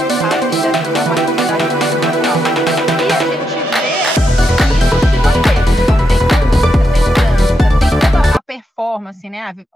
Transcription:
Already playing: string section D3 C4 E4 G4, riser
0.10 synth arpeggio sound B3, supersaw synth D5 F#5, open hi-hat
0.20 synth arpeggio sound E3, supersaw synth C5, closed hi-hat
0.31 synth arpeggio sound E4, supersaw synth D5 F#5, snare, closed hi-hat
0.42 synth arpeggio sound B3, supersaw synth C5, closed hi-hat
0.52 synth arpeggio sound E3, supersaw synth E5 G5, open hi-hat
0.63 synth arpeggio sound E4, supersaw synth C5, closed hi-hat
0.74 string section D3 B3 F#4, synth arpeggio sound E3, supersaw synth E5 G5, snare, closed hi-hat
0.85 synth arpeggio sound E4, supersaw synth B4, closed hi-hat
0.95 synth arpeggio sound B3, supersaw synth D5 F#5, snare, open hi-hat
1.06 synth arpeggio sound E3, supersaw synth B4, closed hi-hat
1.17 synth arpeggio sound E3, supersaw synth E5 G5, snare, closed hi-hat
1.27 synth arpeggio sound E4, supersaw synth B4, closed hi-hat
1.38 synth arpeggio sound B3, supersaw synth D5 F#5, snare, open hi-hat
1.49 synth arpeggio sound E3, supersaw synth B4, closed hi-hat
1.60 synth arpeggio sound E3, supersaw synth E5 G5, snare, closed hi-hat
1.70 synth arpeggio sound E4, supersaw synth B4, closed hi-hat
1.81 synth arpeggio sound B3, supersaw synth D5 F#5, snare, open hi-hat
1.92 synth arpeggio sound E3, supersaw synth B4, closed hi-hat
2.02 synth arpeggio sound E3, supersaw synth E5 G5, snare, closed hi-hat
2.13 synth arpeggio sound E4, supersaw synth B4, closed hi-hat
2.24 synth arpeggio sound B3, supersaw synth D5 F#5, snare, open hi-hat
2.35 synth arpeggio sound E3, supersaw synth B4, open hi-hat
2.45 synth arpeggio sound E3, supersaw synth E5 G5, snare, closed hi-hat
2.56 synth arpeggio sound E4, supersaw synth B4, snare, closed hi-hat
2.67 synth arpeggio sound E3, supersaw synth E5 G5, snare, open hi-hat
2.77 synth arpeggio sound E4, supersaw synth B4, snare, closed hi-hat
2.88 synth arpeggio sound E3, supersaw synth E5 G5, snare, closed hi-hat
2.99 synth arpeggio sound E4, supersaw synth B4, snare, closed hi-hat
3.10 synth arpeggio sound E3, supersaw synth E5 G5, snare, open hi-hat
3.20 synth arpeggio sound E4, supersaw synth B4, snare, closed hi-hat
3.31 reverse cymbal
3.74 clap
4.06 clap
4.17 supersaw synth E5 G5, synth pluck G6, kick, closed hi-hat, crash, downlifter
4.27 analog synth bass E1, supersaw synth B4, synth pluck B5, closed hi-hat
4.38 analog synth bass E1, supersaw synth D5 F#5, synth pluck F#6, open hi-hat
4.49 analog synth bass E1, supersaw synth B4, synth pluck B5, closed hi-hat
4.60 supersaw synth D5 F#5, synth pluck F#6, kick, clap, closed hi-hat
4.70 analog synth bass D1, supersaw synth B4, synth pluck B5, cross-stick, closed hi-hat
4.81 analog synth bass E1, supersaw synth E5 G5, synth pluck G6, open hi-hat
4.92 analog synth bass E1, supersaw synth B4, synth pluck B5, cross-stick, closed hi-hat
5.02 supersaw synth E5 G5, synth pluck G6, kick, closed hi-hat
5.13 analog synth bass E1, supersaw synth B4, synth pluck B5, closed hi-hat
5.24 analog synth bass E1, supersaw synth D5 F#5, synth pluck F#6, cross-stick, open hi-hat
5.35 analog synth bass E1, supersaw synth B4, synth pluck B5, closed hi-hat
5.45 supersaw synth B4, synth pluck B5, kick, clap, closed hi-hat
5.56 analog synth bass E1, supersaw synth D5 F#5, synth pluck F#6, closed hi-hat
5.67 analog synth bass E1, supersaw synth B4, synth pluck B5, open hi-hat
5.77 analog synth bass E1, supersaw synth B4, synth pluck B5, open hi-hat
5.88 supersaw synth G4 E5, synth pluck E6, kick, closed hi-hat
5.99 analog synth bass E1, supersaw synth B4, synth pluck B5, closed hi-hat
6.10 analog synth bass E1, supersaw synth B4, synth pluck B5, open hi-hat
6.20 analog synth bass E1, supersaw synth B4, synth pluck B5, closed hi-hat
6.31 supersaw synth B4 D5, synth pluck D6, kick, clap, closed hi-hat
6.42 analog synth bass D1, supersaw synth B4, synth pluck B5, cross-stick, closed hi-hat
6.52 analog synth bass E1, supersaw synth B4, synth pluck B5, kick, open hi-hat
6.63 analog synth bass E1, supersaw synth B4 D5, synth pluck D6, cross-stick, closed hi-hat
6.74 kick, closed hi-hat
6.85 analog synth bass E1, closed hi-hat
6.95 analog synth bass E1, open hi-hat
7.06 analog synth bass E1, closed hi-hat
7.17 kick, clap, open hi-hat
7.27 analog synth bass E1, closed hi-hat
7.38 analog synth bass E1, open hi-hat
7.49 analog synth bass E1, closed hi-hat
7.60 supersaw synth F#5 A5, synth pluck A6, kick, closed hi-hat
7.70 analog synth bass D2, supersaw synth D5, synth pluck D6, closed hi-hat
7.81 analog synth bass D2, supersaw synth E5 G5, synth pluck G6, open hi-hat
7.92 analog synth bass D2, supersaw synth D5, synth pluck D6, closed hi-hat
8.02 supersaw synth E5 G5, synth pluck G6, kick, clap, closed hi-hat
8.13 analog synth bass C2, supersaw synth D5, synth pluck D6, cross-stick, closed hi-hat
8.24 analog synth bass D2, supersaw synth F#5 A5, synth pluck A6, open hi-hat

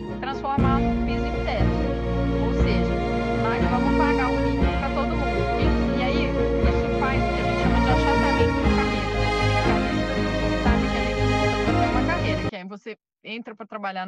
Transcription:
Already playing: trombone section C#3 G#3, felt piano D#4 D#5, french horn section A#4
0.07 double bass section A#1, cello section A#2, viola section G#3 F4, synth pluck F4, violin section A#4 C#5
0.32 double bass section A#1, cello section A#2, viola section G#3 F4, synth pluck G#4, violin section G#4 A#4
0.57 double bass section A#1, detuned saw bass A#1, trombone section C#3 A#3, viola section F3 A#4, synth pluck A#3, french horn section A#3, cello section F4, violin section C#5 F5, taiko, impact
1.08 double bass section A#1, french horn section A#3, viola section A#3, cello section F4, synth pluck A#4, violin section F5
1.34 double bass section A#1, viola section C#4, synth pluck A#4, felt piano F5
1.59 double bass section A#1, viola section F3, french horn section F#3, synth pluck A#3, cello section D#4, violin section D#5, taiko
1.84 double bass section A#1, french horn section F3, cello section C#4, viola section C#4, synth pluck A#4, violin section C#5
2.09 double bass section A#1, viola section A#3, synth pluck C#4
2.34 double bass section A#1, viola section C#4, synth pluck A#4
2.59 double bass section A#1, viola section F3, synth pluck A#3, french horn section A#3, cello section F4, violin section F5, taiko
2.85 french horn section G#3, cello section F4, violin section F5
3.09 double bass section A#1, viola section A#3, synth pluck A#4
3.35 double bass section A#1, viola section C#4, synth pluck A#4
3.60 double bass section A#1, viola section F3, synth pluck A#3, french horn section C#4, cello section A#4, violin section A#5, taiko
3.85 double bass section A#1, viola section C#4, synth pluck A#4
4.11 double bass section A#1, viola section A#3, synth pluck C#4
4.36 double bass section A#1, viola section C#4, synth pluck A#4
4.61 double bass section A#1, detuned saw bass A#1, trombone section C#3 A#3, viola section F3 A#4, synth pluck A#3, french horn section A#3, cello section F4, violin section C#5 F5, taiko
5.12 double bass section A#1, viola section A#3, french horn section A#3, cello section F4, synth pluck A#4, violin section F5
5.36 double bass section A#1, viola section C#4, felt piano G#4, synth pluck A#4
5.61 double bass section A#1, viola section F3, french horn section F#3, synth pluck A#3, cello section D#4, violin section D#5, taiko
5.87 double bass section A#1, french horn section F3, cello section C#4, viola section C#4, synth pluck A#4, violin section C#5
6.13 double bass section A#1, viola section A#3, synth pluck C#4
6.38 double bass section A#1, felt piano A#3 A#4, viola section C#4, synth pluck A#4
6.62 double bass section A#1, viola section F3, synth pluck A#3, french horn section A#3, cello section F4, violin section F5, taiko
6.88 french horn section G#3, cello section F4, violin section F5
7.13 double bass section A#1, viola section A#3, synth pluck A#4
7.38 double bass section A#1, viola section C#4, synth pluck A#4
7.63 double bass section A#1, viola section F3, synth pluck A#3, french horn section C#4, cello section A#4, violin section A#5, taiko
7.89 double bass section A#1, viola section C#4, felt piano D#4 D#5, synth pluck A#4, taiko low-mid
8.14 double bass section A#1, viola section A#3, synth pluck C#4, taiko high
8.39 double bass section A#1, viola section C#4, synth pluck A#4, taiko low
8.63 detuned saw bass G#1, double bass section G#1, viola section D#3 C5, trombone section D#3 C4, synth pluck G#3, french horn section C4, cello section G#4, violin section D#5 G#5, taiko
9.14 double bass section G#1, viola section G#3, french horn section C4, cello section G#4, synth pluck G#4, felt piano F5, violin section G#5
9.40 double bass section G#1, viola section C4, synth pluck G#4
9.65 double bass section G#1, viola section D#3, trombone section D#3 C4, synth pluck G#3, french horn section G#3, cello section F4, violin section F5, taiko
9.91 double bass section G#1, french horn section F#3, viola section C4, cello section D#4, synth pluck G#4, violin section D#5
10.16 double bass section G#1, viola section G#3, synth pluck C4
10.42 double bass section G#1, viola section C4, synth pluck G#4
10.66 double bass section G#1, viola section D#3, trombone section D#3 C4, synth pluck G#3, french horn section C4, cello section G#4, violin section G#5, taiko
11.16 double bass section G#1, viola section G#3, french horn section C4, synth pluck G#4, cello section G#4, violin section G#5
11.42 double bass section G#1, viola section C4, synth pluck G#4, felt piano D#5
11.66 double bass section G#1, viola section D#3, trombone section D#3 C4, synth pluck G#3, french horn section G#3, cello section F4, violin section F5, taiko
11.92 double bass section G#1, french horn section F#3, viola section C4, cello section D#4, synth pluck G#4, violin section D#5
12.19 double bass section G#1, viola section G#3, synth pluck C4
12.44 double bass section G#1, viola section C4, synth pluck G#4

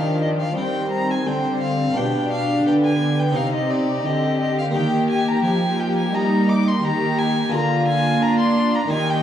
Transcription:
Already playing: harpsichord D#3 C4 D#4 G4, cello section D#3, viola section F3, violin section D4 G4, violin F5
0.22 violin D#5
0.40 violin F5
0.56 viola section D#3, cello section G3, harpsichord G3, violin section C4 C5, violin G5
0.91 violin A#5
1.11 violin G#5
1.26 cello section D3, harpsichord D3, viola section G3, violin section C4 C5, violin G5
1.61 violin F5
1.93 cello section B2, harpsichord D4 F4 G4, violin section D4 G4, viola section D4, violin G5
1.97 harpsichord B2
2.32 violin F5
2.66 cello section D3, harpsichord D3, violin section B3, violin G5
2.84 violin G#5
3.19 violin G5
3.32 harpsichord C4 D#4 G4, violin section D#4
3.36 cello section C3, harpsichord C3, viola section C4, violin section G4, violin F5
3.54 violin D#5
3.70 violin D5
4.06 harpsichord D3, cello section D3, viola section C4, violin section G4, violin D#5
4.40 violin D#5
4.59 violin F5
4.71 harpsichord A#3 D#4 G4
4.75 cello section D#3, harpsichord D#3, viola section A#3, violin section G4, violin G5
5.10 violin G#5
5.28 violin A#5
5.44 harpsichord F3, cello section F3, violin section D#4, violin G#5
5.80 violin G5
5.98 violin G#5
6.14 harpsichord G3, cello section G3, violin section D#4, violin A#5
6.49 violin D6
6.68 violin C6
6.83 harpsichord D#3, cello section D#3, violin section D#4 G4, violin A#5
7.19 violin G#5
7.49 harpsichord A#3 F4 G#4, violin section F4
7.53 cello section D3, harpsichord D3, viola section A#3, violin section F4, violin A#5
7.87 violin G#5
8.22 harpsichord D4, cello section D4, violin section F4, violin A#5
8.39 violin C6
8.75 violin A#5
8.87 harpsichord A#3 D#4 G4, violin section D#4 G4
8.92 cello section D#3, harpsichord D#3, viola section A#3, violin G#5
9.10 violin G5

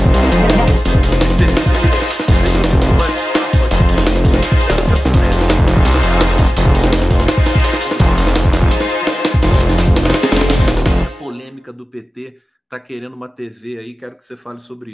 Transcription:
Already playing: detuned saw bass F1, string section D#4 F4 G#4 C5
0.05 kick
0.14 detuned saw bass C2, ride, tambourine
0.23 snare
0.32 detuned saw bass F1, ride, tambourine
0.50 snare, ride, tambourine
0.59 snare
0.68 kick, ride, tambourine
0.76 closed hi-hat
0.85 detuned saw bass F1, string section D#4 F4 G#4 C5, ride, tambourine
0.94 kick
1.03 ride, tambourine
1.12 snare
1.21 snare, ride, tambourine
1.30 snare
1.38 string section D#4 F4 G#4 C5, kick, ride, tambourine
1.48 snare
1.57 snare, ride, tambourine
1.66 kick, snare
1.75 snare, ride, tambourine
1.83 kick, snare
1.92 snare, open hi-hat, ride
2.02 snare
2.10 ride, tambourine
2.19 snare
2.28 detuned saw bass F1, string section D#4 F4 G#4 C5, kick, ride, tambourine
2.37 snare
2.46 ride, tambourine
2.55 snare
2.63 snare, ride, tambourine
2.73 kick
2.82 string section D#4 F4 G#4 C5, snare, ride, tambourine
2.91 kick
2.99 ride, tambourine
3.09 snare
3.18 tambourine
3.35 snare, ride, tambourine
3.44 snare
3.53 kick, ride, tambourine
3.62 closed hi-hat
3.71 detuned saw bass F1, string section D#4 F4 G#4 C5, ride, tambourine
3.80 kick
3.89 ride, tambourine
3.98 snare
4.07 snare, ride, tambourine
4.16 snare
4.24 string section D#4 F4 G#4 C5, kick, ride, tambourine
4.34 snare
4.42 snare, ride, tambourine
4.52 kick
4.60 ride, tambourine
4.69 detuned saw bass D#1, snare, tambourine
4.78 snare, ride
4.87 string section D#4 F4 G#4 C5, kick, tambourine
4.95 ride, tambourine
5.05 detuned saw bass C2, snare
5.14 detuned saw bass F1, string section D#4 F4 G#4 C5, kick, ride, tambourine
5.23 snare
5.32 ride, tambourine
5.41 snare
5.50 snare, ride, tambourine
5.59 kick
5.67 string section D#4 F4 G#4 C5, snare, ride, tambourine
5.77 kick
5.85 detuned saw bass C2, ride, tambourine
5.94 snare
6.03 detuned saw bass F1, ride, tambourine
6.21 snare, ride, tambourine
6.29 snare
6.38 kick, ride, tambourine
6.48 closed hi-hat
6.56 detuned saw bass F1, string section D#4 F4 G#4 C5, ride, tambourine
6.66 kick
6.75 ride, tambourine
6.84 snare
6.92 snare, ride, tambourine
7.02 snare
7.10 string section D#4 F4 G#4 C5, kick, ride, tambourine
7.20 snare
7.28 snare, ride, tambourine
7.37 kick, snare
7.46 snare, ride, tambourine
7.55 kick, snare
7.64 snare, open hi-hat, ride
7.73 snare
7.81 ride, tambourine
7.91 snare
7.99 detuned saw bass F1, string section D#4 F4 G#4 C5, kick, ride, tambourine
8.09 snare
8.18 ride, tambourine
8.27 snare
8.35 snare, ride, tambourine
8.45 kick
8.53 string section D#4 F4 G#4 C5, snare, ride, tambourine
8.62 kick
8.71 ride, tambourine
8.80 snare
8.89 tambourine
9.07 snare, ride, tambourine
9.16 snare
9.25 snare, ride, tambourine
9.34 kick
9.42 detuned saw bass F1, string section D#4 F4 G#4 C5, snare, ride, tambourine
9.52 kick, snare, tambourine
9.61 ride
9.69 snare, tambourine
9.78 snare, ride, tambourine
9.88 kick
9.96 string section D#4 F4 G#4 C5, snare, ride, tambourine
10.05 snare, ride
10.10 snare, ride
10.14 snare, ride, tambourine
10.22 snare, ride
10.32 detuned saw bass F1, snare, ride, tambourine
10.37 snare, ride, tambourine
10.41 snare, ride
10.50 snare, ride, tambourine
10.54 snare, tambourine
10.58 string section D#4 F4 G#4 C5, kick, snare, tambourine
10.63 snare, tambourine
10.67 detuned saw bass D#1, snare, ride, tambourine
10.77 snare
10.85 detuned saw bass F1, string section D#4 F4 G#4 C5, kick, snare, open hi-hat

